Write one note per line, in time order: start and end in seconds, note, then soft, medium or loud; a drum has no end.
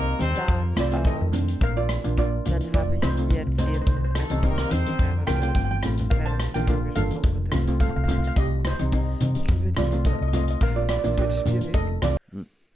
0.00 0.13 C2 medium
0.00 0.19 A#3 medium
0.00 0.19 A#4 medium
0.19 0.32 D#2 loud
0.19 0.48 G3 medium
0.19 0.48 C4 medium
0.19 0.61 C4 medium
0.19 0.48 D#4 medium
0.19 0.61 C5 loud
0.19 closed hi-hat medium
0.19 high conga medium
0.19 low conga medium
0.35 closed hi-hat medium
0.35 high conga medium
0.48 0.71 F2 medium
0.48 kick loud
0.48 closed hi-hat medium
0.76 1.12 C2 medium
0.76 0.85 A3 medium
0.76 0.85 C4 medium
0.76 0.86 F4 medium
0.76 1.04 F4 medium
0.76 1.07 D5 medium
0.76 cross-stick medium
0.76 closed hi-hat medium
0.76 high conga medium
0.76 low conga medium
0.91 1.17 A3 medium
0.91 1.17 C4 medium
0.91 1.17 F4 medium
0.91 closed hi-hat medium
1.04 1.58 A4 medium
1.04 1.64 D#5 medium
1.04 kick medium
1.04 closed hi-hat medium
1.04 low conga medium
1.21 1.54 F2 medium
1.32 1.61 A3 medium
1.32 1.61 C4 medium
1.32 1.61 D4 medium
1.32 closed hi-hat medium
1.32 low conga medium
1.48 closed hi-hat medium
1.61 1.96 A#1 loud
1.61 1.76 A#4 medium
1.61 1.78 F5 loud
1.61 kick loud
1.61 closed hi-hat medium
1.77 2.15 F4 medium
1.77 2.18 D5 medium
1.89 cross-stick medium
1.89 closed hi-hat medium
2.04 2.39 A#1 medium
2.04 2.12 A#3 medium
2.04 2.12 D4 medium
2.04 2.12 F4 medium
2.04 closed hi-hat medium
2.04 high conga medium
2.17 2.35 A#3 medium
2.17 2.35 D4 medium
2.17 2.35 F4 medium
2.17 2.71 F4 medium
2.17 2.73 D5 loud
2.17 kick medium
2.17 closed hi-hat soft
2.45 2.59 C2 loud
2.45 2.74 A#3 medium
2.45 2.74 D4 medium
2.45 2.74 F4 medium
2.45 closed hi-hat medium
2.45 high conga medium
2.45 low conga medium
2.61 closed hi-hat medium
2.74 2.97 F1 medium
2.74 2.87 F4 medium
2.74 2.87 D5 loud
2.74 kick loud
2.74 closed hi-hat medium
3.02 3.37 C2 medium
3.02 3.11 A3 medium
3.02 3.11 C4 medium
3.02 3.55 D#4 medium
3.02 3.12 F4 medium
3.02 3.57 C5 medium
3.02 cross-stick medium
3.02 closed hi-hat medium
3.02 high conga medium
3.02 low conga medium
3.17 3.43 A3 medium
3.17 3.43 C4 medium
3.17 3.43 F4 medium
3.17 closed hi-hat medium
3.30 kick medium
3.30 closed hi-hat medium
3.30 low conga medium
3.47 3.79 C2 medium
3.58 3.87 A3 medium
3.58 3.87 C4 medium
3.58 3.66 D#4 medium
3.58 3.87 D#4 medium
3.58 3.66 C5 medium
3.58 closed hi-hat medium
3.58 low conga medium
3.67 3.74 C5 medium
3.74 3.80 C5 medium
3.74 closed hi-hat medium
3.81 3.88 C5 medium
3.87 4.22 C2 loud
3.87 3.95 C5 medium
3.87 kick loud
3.87 closed hi-hat medium
3.97 4.03 C5 medium
4.04 4.11 C5 medium
4.15 4.41 A3 medium
4.15 4.41 A4 medium
4.15 cross-stick medium
4.15 closed hi-hat medium
4.30 4.64 C2 medium
4.30 4.38 G3 medium
4.30 4.38 C4 medium
4.30 4.38 D#4 medium
4.30 closed hi-hat medium
4.30 high conga medium
4.43 4.61 G3 loud
4.43 4.71 A#3 medium
4.43 4.61 C4 medium
4.43 4.61 D#4 loud
4.43 4.71 A#4 medium
4.43 kick medium
4.43 closed hi-hat medium
4.58 cross-stick medium
4.70 4.84 E2 loud
4.70 5.00 G3 medium
4.70 5.14 C4 medium
4.70 5.00 C4 medium
4.70 5.00 D#4 medium
4.70 5.14 C5 loud
4.70 closed hi-hat medium
4.70 high conga medium
4.70 low conga medium
4.86 closed hi-hat medium
4.86 high conga medium
4.99 5.22 F2 medium
4.99 kick loud
4.99 closed hi-hat medium
5.27 5.50 C2 medium
5.27 5.36 A3 medium
5.27 5.36 C4 medium
5.27 5.36 F4 medium
5.27 5.35 A#4 medium
5.27 5.34 G5 loud
5.27 cross-stick medium
5.27 closed hi-hat medium
5.27 high conga medium
5.27 low conga medium
5.36 5.41 G5 medium
5.42 5.67 A3 medium
5.42 5.67 C4 medium
5.42 5.67 F4 medium
5.42 5.47 G5 medium
5.42 closed hi-hat medium
5.48 5.55 G5 medium
5.54 5.81 G1 medium
5.54 5.63 G5 medium
5.54 kick medium
5.54 closed hi-hat medium
5.54 high conga medium
5.65 5.70 G5 medium
5.71 5.78 G5 medium
5.71 high conga medium
5.83 6.09 A1 medium
5.83 6.12 A3 medium
5.83 6.12 C4 medium
5.83 6.12 F4 medium
5.83 cross-stick medium
5.83 closed hi-hat medium
5.83 low conga medium
5.97 closed hi-hat medium
5.97 low conga medium
6.10 6.46 A#1 loud
6.10 6.25 A#4 medium
6.10 6.26 F5 loud
6.10 kick loud
6.10 closed hi-hat medium
6.26 6.53 C5 medium
6.26 6.55 A5 loud
6.40 cross-stick medium
6.40 closed hi-hat medium
6.54 6.88 A#1 medium
6.54 6.63 A#3 medium
6.54 6.63 D4 medium
6.54 6.63 F4 medium
6.54 6.94 A#4 medium
6.54 6.93 G5 medium
6.54 closed hi-hat medium
6.54 high conga medium
6.67 6.86 A#3 medium
6.67 6.86 D4 medium
6.67 6.86 F4 loud
6.67 kick medium
6.67 closed hi-hat medium
6.95 7.09 G1 medium
6.95 7.25 A#3 medium
6.95 7.25 D4 medium
6.95 7.25 F4 medium
6.95 7.77 A4 medium
6.95 7.79 F5 loud
6.95 closed hi-hat medium
6.95 high conga medium
6.95 low conga medium
7.11 closed hi-hat medium
7.11 high conga medium
7.23 7.47 F1 loud
7.23 kick loud
7.23 closed hi-hat medium
7.52 7.87 C2 medium
7.52 7.62 A3 medium
7.52 7.62 C4 medium
7.52 7.62 F4 medium
7.52 cross-stick medium
7.52 closed hi-hat medium
7.52 high conga medium
7.52 low conga medium
7.67 7.93 A3 medium
7.67 7.93 C4 medium
7.67 7.93 F4 medium
7.67 closed hi-hat medium
7.80 7.88 A4 medium
7.80 7.88 F5 medium
7.80 kick medium
7.80 closed hi-hat medium
7.80 low conga medium
7.89 7.95 F5 medium
7.96 8.29 C2 medium
7.96 8.03 F5 medium
8.04 8.10 F5 medium
8.08 8.36 A3 medium
8.08 8.36 C4 medium
8.08 8.36 F4 medium
8.08 8.18 F5 medium
8.08 closed hi-hat medium
8.08 low conga medium
8.19 8.26 F5 medium
8.24 8.34 F5 medium
8.24 closed hi-hat medium
8.36 8.71 C2 loud
8.36 8.64 G4 medium
8.36 8.66 D#5 loud
8.36 kick loud
8.36 closed hi-hat medium
8.65 9.74 D#4 medium
8.65 9.82 C5 medium
8.65 cross-stick medium
8.65 closed hi-hat medium
8.79 9.14 C2 medium
8.79 8.87 G3 medium
8.79 8.88 C4 medium
8.79 8.88 D#4 medium
8.79 closed hi-hat medium
8.79 high conga medium
8.92 9.10 G3 medium
8.92 9.10 C4 medium
8.92 9.11 D#4 loud
8.92 kick medium
8.92 closed hi-hat medium
9.20 9.33 C3 medium
9.20 9.49 G3 medium
9.20 9.49 C4 medium
9.20 9.49 D#4 medium
9.20 closed hi-hat medium
9.20 high conga medium
9.20 low conga medium
9.35 closed hi-hat medium
9.35 high conga medium
9.48 9.72 F2 loud
9.48 kick loud
9.48 closed hi-hat medium
9.77 10.13 C2 medium
9.77 9.86 A3 medium
9.77 9.86 C4 medium
9.77 9.86 F4 medium
9.77 10.04 F4 medium
9.77 10.07 D5 medium
9.77 cross-stick medium
9.77 closed hi-hat medium
9.77 high conga medium
9.77 low conga medium
9.92 10.17 A3 medium
9.92 10.18 C4 medium
9.92 10.18 F4 medium
9.92 closed hi-hat medium
10.05 10.14 A4 medium
10.05 10.13 D#5 medium
10.05 kick medium
10.05 closed hi-hat medium
10.05 low conga medium
10.15 10.21 D#5 medium
10.21 10.54 C2 medium
10.21 10.27 D#5 medium
10.28 10.35 D#5 medium
10.33 10.62 A3 medium
10.33 10.62 C4 medium
10.33 10.62 F4 medium
10.33 10.42 D#5 medium
10.33 closed hi-hat loud
10.33 low conga medium
10.44 10.49 D#5 medium
10.48 10.58 D#5 medium
10.48 closed hi-hat medium
10.61 10.96 A#1 loud
10.61 10.76 A#4 medium
10.61 10.78 F5 medium
10.61 kick loud
10.61 closed hi-hat medium
10.76 10.88 F4 medium
10.76 10.89 D5 medium
10.89 10.97 F4 medium
10.89 10.97 D5 medium
10.89 cross-stick medium
10.89 closed hi-hat medium
10.99 11.05 D5 medium
11.04 11.38 A#1 medium
11.04 11.12 A#3 medium
11.04 11.13 D4 medium
11.04 11.12 F4 medium
11.04 11.12 D5 medium
11.04 closed hi-hat medium
11.04 high conga medium
11.14 11.20 D5 medium
11.14 kick medium
11.14 closed hi-hat medium
11.18 11.36 A#3 medium
11.18 11.36 D4 medium
11.18 11.36 G4 loud
11.18 11.28 D5 medium
11.29 11.36 D5 medium
11.37 11.43 D5 medium
11.46 11.59 A#2 loud
11.46 11.74 A#3 medium
11.46 11.74 D4 medium
11.46 11.74 F4 medium
11.46 closed hi-hat medium
11.46 high conga medium
11.46 low conga medium
11.61 closed hi-hat medium
11.61 high conga medium
11.74 11.97 F1 loud
11.74 12.01 A4 medium
11.74 12.03 D#5 loud
11.74 kick loud
11.74 closed hi-hat medium
12.02 12.17 C2 medium
12.02 12.12 A3 medium
12.02 12.12 C4 medium
12.02 12.10 F4 medium
12.02 12.12 F4 medium
12.02 12.10 D5 medium
12.02 cross-stick medium
12.02 closed hi-hat medium
12.02 high conga medium
12.02 low conga medium
12.11 12.17 D5 medium